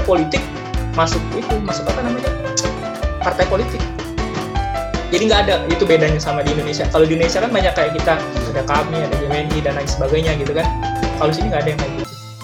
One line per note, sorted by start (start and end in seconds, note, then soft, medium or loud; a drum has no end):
0.00 0.51 D2 medium
0.00 0.34 D3 medium
0.16 0.88 F#5 loud
0.16 snare soft
0.35 0.54 D3 medium
0.35 0.54 A3 medium
0.35 0.54 C4 medium
0.35 0.53 F#4 medium
0.35 kick loud
0.35 snare loud
0.35 hi-hat pedal loud
0.55 0.74 C4 medium
0.55 0.73 F#4 medium
0.55 snare soft
0.64 snare soft
0.74 1.27 A1 medium
0.74 1.46 A2 medium
0.74 kick loud
0.74 snare soft
0.93 snare soft
1.12 1.30 D3 medium
1.12 1.31 A3 medium
1.12 1.31 C4 medium
1.12 1.29 F#4 loud
1.12 kick medium
1.12 snare loud
1.12 hi-hat pedal medium
1.31 1.50 C4 soft
1.31 1.49 F#4 medium
1.31 snare soft
1.41 snare soft
1.49 2.04 D2 medium
1.49 1.87 D3 medium
1.49 1.54 F#5 loud
1.49 kick loud
1.49 snare soft
1.68 2.08 E5 loud
1.68 snare soft
1.88 2.07 D3 medium
1.88 2.07 A3 medium
1.88 2.07 C4 medium
1.88 2.06 F#4 medium
1.88 kick medium
1.88 snare loud
1.88 hi-hat pedal medium
2.06 2.26 C4 soft
2.06 2.25 F#4 medium
2.06 2.23 D5 medium
2.06 snare soft
2.18 snare soft
2.25 2.80 A1 medium
2.25 2.99 A2 loud
2.25 2.38 D5 loud
2.25 kick loud
2.25 snare soft
2.39 2.45 D5 medium
2.44 2.62 C5 medium
2.44 snare soft
2.63 2.83 D3 medium
2.63 2.83 A3 medium
2.63 2.83 C4 medium
2.63 2.82 F#4 loud
2.63 2.68 C5 medium
2.63 kick medium
2.63 snare loud
2.63 hi-hat pedal medium
2.83 3.03 C4 medium
2.83 3.02 F#4 medium
2.83 3.01 E5 medium
2.83 snare soft
2.94 snare soft
3.02 3.30 D2 loud
3.02 3.40 D3 medium
3.02 3.22 D5 loud
3.02 kick loud
3.02 snare soft
3.21 3.94 F#5 loud
3.21 snare soft
3.41 3.74 C2 medium
3.41 3.59 D3 medium
3.41 3.60 A3 medium
3.41 3.60 C4 medium
3.41 3.59 F#4 loud
3.41 kick loud
3.41 snare loud
3.41 hi-hat pedal loud
3.60 3.79 C4 soft
3.60 3.78 F#4 medium
3.60 snare soft
3.80 4.12 B1 medium
3.80 4.52 A2 medium
3.80 kick loud
3.80 snare medium
3.99 snare medium
4.18 4.50 A1 medium
4.18 4.36 D3 medium
4.18 4.36 A3 medium
4.18 4.36 C4 medium
4.18 4.35 F#4 loud
4.18 kick medium
4.18 snare medium
4.18 hi-hat pedal medium
4.36 4.55 C4 soft
4.36 4.55 F#4 medium
4.36 snare medium
4.55 5.09 G1 medium
4.55 4.93 G3 medium
4.55 4.75 G5 loud
4.55 kick loud
4.55 snare soft
4.74 5.14 E5 loud
4.74 snare soft
4.94 5.30 G3 medium
4.94 5.30 B3 medium
4.94 5.31 F4 medium
4.94 kick loud
4.94 snare loud
4.94 hi-hat pedal medium
5.13 5.18 D5 medium
5.13 snare soft
5.31 5.86 D2 medium
5.31 6.04 D3 medium
5.31 5.50 D5 medium
5.31 kick loud
5.31 snare soft
5.52 5.69 B4 medium
5.52 snare soft
5.70 5.88 G3 medium
5.70 5.89 B3 medium
5.70 5.87 F4 loud
5.70 5.90 B4 medium
5.70 kick medium
5.70 snare loud
5.70 hi-hat pedal medium
5.88 6.08 B3 soft
5.88 6.07 F4 medium
5.88 6.09 E5 loud
5.88 snare soft
5.99 snare soft
6.08 6.62 G1 medium
6.08 6.81 G2 medium
6.08 6.13 D5 medium
6.08 kick loud
6.08 snare soft
6.28 7.00 F5 loud
6.28 snare soft
6.47 6.65 F3 medium
6.47 6.65 A#3 medium
6.47 6.65 D4 medium
6.47 6.65 G4 loud
6.47 kick loud
6.47 snare loud
6.47 hi-hat pedal loud
6.66 6.85 D4 medium
6.66 6.84 G4 medium
6.66 snare soft
6.85 7.38 D2 medium
6.85 7.57 D3 loud
6.85 kick loud
6.85 snare soft
7.04 snare soft
7.22 7.40 F3 medium
7.22 7.41 A#3 medium
7.22 7.41 D4 loud
7.22 7.40 G4 medium
7.22 kick medium
7.22 snare loud
7.22 hi-hat pedal medium
7.41 7.60 D4 medium
7.41 7.60 G4 medium
7.41 snare soft
7.51 snare soft
7.59 8.14 D2 medium
7.59 7.97 D3 medium
7.59 7.77 F#5 loud
7.59 kick loud
7.59 snare soft
7.78 8.18 E5 loud
7.78 snare soft
7.98 8.35 D3 medium
7.98 8.35 A3 medium
7.98 8.35 C4 medium
7.98 8.35 F#4 loud
7.98 kick loud
7.98 snare loud
7.98 hi-hat pedal loud
8.16 8.33 D5 loud
8.16 snare soft
8.35 8.90 A1 medium
8.35 9.09 A2 medium
8.35 8.55 D5 medium
8.35 kick loud
8.35 snare soft
8.54 8.59 C5 medium
8.54 snare soft
8.73 8.93 D3 medium
8.73 8.93 A3 medium
8.73 8.93 C4 medium
8.73 8.91 F#4 loud
8.73 8.93 D5 loud
8.73 kick medium
8.73 snare loud
8.73 hi-hat pedal medium
8.92 9.12 C4 soft
8.92 9.11 F#4 medium
8.92 9.13 E5 medium
8.92 snare soft
9.04 snare soft
9.12 9.39 D2 medium
9.12 9.48 D3 loud
9.12 9.30 D5 medium
9.12 kick loud
9.12 snare soft
9.31 10.03 F#5 loud
9.31 snare soft
9.49 9.83 D2 medium
9.49 9.68 D3 medium
9.49 9.69 A3 medium
9.49 9.69 C4 medium
9.49 9.68 F#4 medium
9.49 kick loud
9.49 snare loud
9.49 hi-hat pedal loud
9.69 9.88 C4 soft
9.69 9.88 F#4 medium
9.69 snare soft
9.79 snare soft
9.88 10.21 C2 medium
9.88 10.25 F#2 medium
9.88 kick loud
9.88 snare soft
10.08 snare soft
10.26 10.59 B1 medium
10.26 10.63 B2 medium
10.26 kick medium
10.26 snare medium
10.26 hi-hat pedal medium
10.46 floor tom medium
10.63 11.18 A1 medium
10.63 11.36 A2 medium
10.63 10.81 A5 loud
10.63 kick loud
10.63 snare soft
10.83 11.18 G5 loud
10.83 snare soft
11.02 11.21 E3 medium
11.02 11.21 G3 medium
11.02 11.21 C#4 medium
11.02 11.21 E4 medium
11.02 kick medium
11.02 snare loud
11.02 hi-hat pedal medium
11.21 11.41 C#4 soft
11.21 11.40 E4 medium
11.21 11.39 F#5 medium
11.21 snare soft
11.32 snare soft
11.40 11.73 B1 medium
11.40 12.04 E2 medium
11.40 11.58 F#5 medium
11.40 kick loud
11.40 snare soft
11.59 11.64 E5 medium
11.59 snare soft
11.78 12.04 A1 medium
11.78 11.97 E3 medium
11.78 11.97 G3 loud
11.78 11.97 C#4 medium
11.78 11.96 E4 loud
11.78 kick medium
11.78 snare loud
11.78 hi-hat pedal medium
11.98 12.04 C#4 medium
11.98 12.04 E4 medium
11.98 snare soft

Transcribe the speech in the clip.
politik masuk itu masuk apa namanya partai politik. Jadi nggak ada itu bedanya sama di Indonesia. Kalau di Indonesia kan banyak kayak kita Iya. ada kami, ada JMNI dan lain sebagainya gitu kan. Kalau sini nggak ada yang kayak gitu.